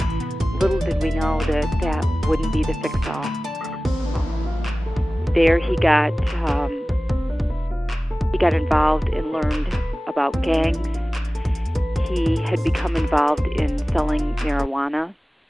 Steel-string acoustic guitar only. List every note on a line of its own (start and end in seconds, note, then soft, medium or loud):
0.00 0.38 B5 medium
0.41 0.60 C6 medium
0.61 0.80 C5 loud
0.81 1.00 D5 medium
1.01 1.20 E5 medium
1.22 1.41 F5 medium
1.62 2.00 A5 medium
2.03 2.22 B5 medium
2.23 2.42 C6 loud
2.43 2.62 B5 medium
2.64 2.83 A5 medium
2.83 3.03 C6 medium
3.24 3.43 B5 medium
3.44 3.82 A5 medium
3.85 4.04 C4 loud
4.05 4.24 D4 medium
4.26 4.45 E4 medium
4.46 4.65 F4 medium
4.86 5.24 A4 medium
5.27 5.46 B4 medium
5.47 5.66 C5 loud
5.68 5.87 B4 medium
5.88 6.07 A4 medium
6.08 6.27 C5 medium
6.49 6.87 B4 medium
6.89 7.08 C5 medium
7.09 7.28 C4 loud
7.30 7.49 D4 medium
7.50 7.69 E4 medium
7.70 7.89 F4 medium
8.11 8.49 A4 medium
8.51 8.70 B4 medium
8.72 8.91 C5 loud
8.92 9.11 B4 medium
9.12 9.31 A4 medium
9.32 9.51 C5 medium
9.73 9.92 B4 medium
9.93 10.31 A4 medium
10.34 10.53 C4 loud
10.54 10.73 D4 medium
10.75 10.94 E4 medium
10.94 11.14 F4 medium
11.35 11.73 A4 medium
11.75 11.95 B4 medium
11.96 12.15 C5 loud
12.17 12.35 B4 medium
12.37 12.56 A4 medium
12.57 12.76 C5 medium
12.97 13.35 B4 medium
13.38 13.57 C5 medium
13.58 13.77 C4 loud
13.78 13.97 D4 medium
13.98 14.18 E4 medium
14.19 14.38 F4 medium
14.59 14.66 A4 medium